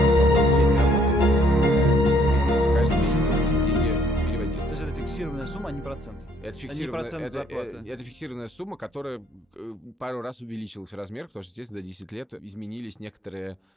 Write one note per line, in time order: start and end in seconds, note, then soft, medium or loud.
0.00 0.25 C#2 medium
0.00 2.91 C#2 medium
0.00 2.84 F3 medium
0.00 2.84 G#3 medium
0.00 2.85 F4 medium
0.00 0.75 A#4 loud
0.00 2.89 A#4 medium
0.00 0.75 A#5 loud
0.16 0.28 C#2 medium
0.34 1.10 C#2 medium
0.34 0.49 C#2 medium
0.34 0.43 G#3 medium
0.34 0.42 F4 medium
0.34 0.44 F5 medium
0.58 0.70 C#2 medium
0.77 0.91 C#2 medium
0.77 0.85 G#3 medium
0.77 0.85 F4 medium
0.77 1.20 G#4 loud
0.77 0.86 F5 medium
0.77 1.19 G#5 medium
0.99 1.11 C#2 medium
1.19 1.94 C#2 medium
1.19 1.33 C#2 medium
1.19 1.27 G#3 medium
1.19 1.27 F4 medium
1.19 2.86 A#4 loud
1.19 1.29 F5 medium
1.19 2.89 A#5 medium
1.43 1.55 C#2 medium
1.62 1.75 C#2 medium
1.62 1.70 G#3 medium
1.62 1.70 F4 medium
1.62 1.71 F5 medium
1.85 1.97 C#3 medium
2.03 2.78 C#2 medium
2.03 2.79 C#2 medium
2.03 2.19 C#3 medium
2.03 2.12 G#3 medium
2.03 2.12 F4 medium
2.03 2.13 F5 medium
2.27 2.40 C#2 medium
2.47 2.60 C#2 medium
2.47 2.55 G#3 medium
2.47 2.55 F4 medium
2.47 2.56 F5 medium
2.69 2.81 C#2 medium
2.89 6.28 D#1 medium
2.89 3.63 D#2 medium
2.89 3.03 D#2 medium
2.89 6.23 F3 medium
2.89 2.97 G3 medium
2.89 6.27 G3 medium
2.89 4.55 D#4 medium
2.89 2.97 F4 medium
2.89 6.23 F4 medium
2.89 6.23 A#4 medium
2.89 4.55 D#5 medium
2.89 2.98 F5 medium
3.12 3.24 D#3 medium
3.30 3.45 D#3 medium
3.30 3.40 G3 medium
3.30 3.40 F4 medium
3.30 3.38 F5 medium
3.54 3.66 D#2 medium
3.73 4.48 D#2 medium
3.73 3.87 D#2 medium
3.73 3.82 G3 medium
3.73 3.82 F4 medium
3.73 3.83 F5 medium
3.95 4.07 D#2 medium
4.15 4.29 D#2 medium
4.15 4.24 G3 soft
4.15 4.24 F4 soft
4.15 4.23 F5 soft
4.38 4.51 D#2 medium
4.57 5.32 D#2 medium
4.57 4.72 D#2 medium
4.57 4.66 G3 soft
4.57 4.66 F4 soft
4.57 6.09 G4 medium
4.57 4.67 F5 medium
4.57 6.25 G5 medium
4.81 4.93 D#2 medium
4.99 5.14 D#2 medium
4.99 5.08 G3 soft
4.99 5.07 F4 soft
4.99 5.07 F5 soft
5.24 5.36 D#3 medium
5.41 6.17 D#2 medium
5.41 5.57 D#3 medium
5.41 5.50 G3 soft
5.41 5.50 F4 soft
5.41 5.50 F5 soft
5.41 7.91 F6 soft
5.65 5.78 D#2 medium
5.84 5.99 D#2 medium
5.84 5.93 G3 soft
5.84 5.93 F4 soft
5.84 5.92 F5 soft
6.08 6.20 D#2 medium
6.26 7.01 F1 medium
6.26 9.65 F1 medium
6.26 7.02 F2 medium
6.26 6.41 F2 medium
6.26 9.61 F3 medium
6.26 9.65 G#3 medium
6.26 6.35 G#3 soft
6.26 6.34 F4 soft
6.26 9.61 F4 medium
6.26 7.09 G4 medium
6.26 9.65 C5 medium
6.26 6.35 F5 soft
6.26 7.09 G5 medium
6.50 6.62 F3 medium
6.69 6.83 F3 medium
6.69 6.77 G#3 soft
6.69 6.77 F4 soft
6.69 6.78 F5 soft
6.92 7.04 F2 medium
7.11 7.86 F1 soft
7.11 7.86 F2 soft
7.11 7.25 F2 medium
7.11 7.19 G#3 soft
7.11 7.19 F4 soft
7.11 8.81 F4 medium
7.11 8.77 F5 soft
7.11 7.19 F5 soft
7.11 9.61 D#6 soft
7.34 7.46 F2 soft
7.53 7.66 F2 medium
7.53 7.61 G#3 soft
7.53 7.61 F4 soft
7.53 7.61 F5 soft
7.75 7.88 F2 medium
7.95 8.70 F1 medium
7.95 8.70 F2 soft
7.95 8.09 F2 soft
7.95 8.03 G#3 soft
7.95 8.03 F4 soft
7.95 8.04 F5 soft
8.18 8.30 F2 medium
8.37 8.51 F2 medium
8.37 8.46 G#3 soft
8.37 8.45 F4 soft
8.37 8.48 F5 soft
8.60 8.72 F3 soft
8.80 9.55 F1 soft
8.80 9.55 F2 soft
8.80 8.94 F3 medium
8.80 8.88 G#3 soft
8.80 8.88 F4 soft
8.80 8.89 F5 soft
9.02 9.14 F2 medium
9.22 9.36 F2 soft
9.22 9.30 G#3 soft
9.22 9.30 F4 soft
9.22 9.31 F5 soft
9.44 9.56 F2 medium